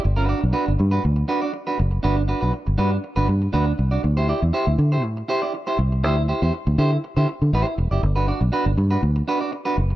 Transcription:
X:1
M:4/4
L:1/16
Q:1/4=120
K:G
V:1 name="Clean electric guitar"
z [DFB] [DFd] z [DFB] z2 [DFB] z2 [DFB] [DFd] z [DFB] z2 | [DFB] z [DFB] [DFB] z2 [DFB] z2 [DFB] z2 [DFB] z2 [DFd] | z [EGc] [EGd] z [EGc] z2 [EGc] z2 [EGc] [EGd] z [EGc] z2 | [EGc] z [EGc] [EGc] z2 [EGc] z2 [EGc] z2 [EGc]2 z [EGd] |
z [DFB] [DFd] z [DFB] z2 [DFB] z2 [DFB] [DFd] z [DFB] z2 |]
V:2 name="Fingered electric bass" clef=bass
G,,,3 B,,, z G,,, G,,2 D,,2 z4 F,,,2 | G,,,3 B,,, z G,,, G,,2 z G,,, G,,2 D,,2 C,,2 | D,,3 E,, z D,, D,2 A,,2 z4 C,,2 | D,,3 E,, z D,, D,2 z D, z D, A,,, z E,,, F,,, |
G,,,3 B,,, z G,,, G,,2 D,,2 z4 F,,,2 |]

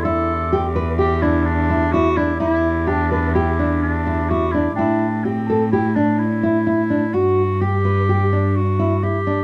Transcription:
X:1
M:5/4
L:1/8
Q:1/4=127
K:Em
V:1 name="Celesta"
z8 z2 | z2 a4- a z3 | g3 a4- a z2 | z8 z2 |]
V:2 name="Glass harmonica"
[Ged']8- [Ged']2- | [Ged']8- [Ged']2 | z8 z2 | z8 z2 |]
V:3 name="Clarinet"
A3 z G E D2 F E | E2 D D E2 D2 F E | D2 C2 E D E4 | F2 G4 F2 G2 |]
V:4 name="Nylon-string guitar"
E2 G B G D2 E E D | E2 G B G D2 E E D | E2 G A G D2 E E D | F2 G B G D2 E E D |]
V:5 name="Cello" clef=bass
E,,8- E,,2 | E,,8- E,,2 | A,,8- A,,2 | G,,8- G,,2 |]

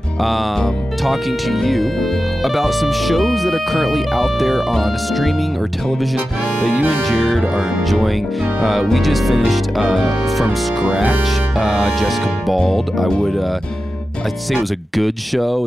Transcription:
X:1
M:4/4
L:1/8
Q:"Swing" 1/4=115
K:Fmix
V:1 name="Alto saxophone"
z3 B3 c2- | c d3 e3 d- | d2 f3 z3 | [K:Bb] z8 |
z8 | z8 | z8 |]
V:2 name="Trumpet section"
z8 | z8 | z6 z [EAcg] | [K:Bb] [FBd_a]2 [FBdg]2 [D_ABf]3 z |
[_DGBe]2 [B,EG_d]2 [DGBf] [DGBe] [EBdg]2 | [D_ABf]2 [FBdg]2 [FBd_a]4 | z6 z [FBd_a] |]
V:3 name="Upright piano"
z4 z [G,B,CEB] z [F,A,CEA] | z3 [F,A,CEA] z4 | z3 [F,A,CEA] z4 | [K:Bb] z4 z [F,_A,B,D_A] z [G,B,_DEB] |
z2 [_A,_CD=E_c] [G,B,_D_EB]2 [G,B,DEB] z2 | z [_A,B,DFB] z6 | z [_A,B,DFB] z6 |]
V:4 name="Trombone section"
z8 | z8 | z6 z G | [K:Bb] [D,F,_A,]2 [A,DG]2 [A,DF]3 z |
[G,B,E]2 [G,B,_D]2 F [G,B,E] [B,DG]2 | [_A,DF]2 [A,DG]2 [D,F,A,]4 | z6 z [D,F,_A,] |]
V:5 name="Steel-string acoustic guitar" clef=bass
[C,G,B,E] z [C,G,B,E] z [C,G,B,E] z [C,G,B,E] z | [F,,E,A,C] z [F,,E,A,C] z [F,,E,A,C] z [F,,E,A,C] z | [B,,F,_A,D] z [B,,F,A,D] z [F,,E,=A,C] z [F,,E,A,C] z | [K:Bb] [B,,F,_A,D] z [B,,F,A,D] z [B,,F,A,D] z [B,,F,A,D] z |
[E,B,_DG] z [E,B,DG] z [E,B,DG] z [E,B,DG] z | [B,,F,_A,D] z [B,,F,A,D] z [B,,F,A,D] z [B,,F,A,D] z | [B,,F,_A,D] z [B,,F,A,D] z [B,,F,A,D] z [B,,F,A,D] z |]
V:6 name="Upright bass" clef=bass
E,,2 C,,2 B,,,2 G,,,2 | F,,, z A,,,2 D,,2 C,,2 | B,,,2 D,,2 F,,2 C,2 | [K:Bb] B,,2 E,,2 F,,2 F,,, z |
G,,,2 F,,,2 G,,,2 _A,,,2 | B,,,2 C,,2 D,,2 G,, z | F,,2 E,,2 D,,2 B,,,2 |]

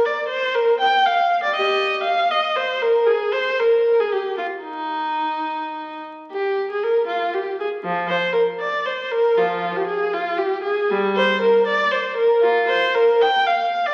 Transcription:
X:1
M:3/4
L:1/16
Q:1/4=118
K:Eb
V:1 name="Viola"
d2 c2 B2 g2 f3 d | [Ge]4 f2 e2 c2 B2 | A2 c2 B3 A G2 F2 | E8- E2 z2 |
G3 A B2 F2 G2 A2 | F,2 c2 B2 d2 c2 B2 | [F,F]3 G A2 F2 G2 A2 | G,2 c2 B2 d2 c2 B2 |
F2 c2 B2 g2 f3 d |]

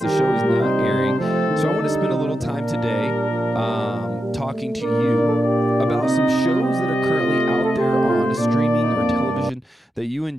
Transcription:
X:1
M:4/4
L:1/16
Q:1/4=101
K:Bb
V:1 name="Trumpet"
B4 c4 A6 z2 | B12- B2 z2 | d4 d4 e4 e4- | e4 c4 d8 |]
V:2 name="Flugelhorn"
G3 F E3 D C3 D E3 E | D12- D2 z2 | B3 A G3 F E3 F G3 G | F3 A G2 F2 D3 E D4 |]
V:3 name="Euphonium" clef=bass
G,8 A,2 z2 G,4 | F,2 F,2 G,2 F,2 G,2 F,2 G,2 A,2 | D8 C4 G,4 | A,8 B,4 B,4 |]
V:4 name="Tuba" clef=bass
E,2 B,,2 C,2 C,2 F,2 E,2 D,2 C,2 | B,,12- B,,2 z2 | B,,8 C,8- | C,4 C,4 B,,4 F,,2 G,,2 |]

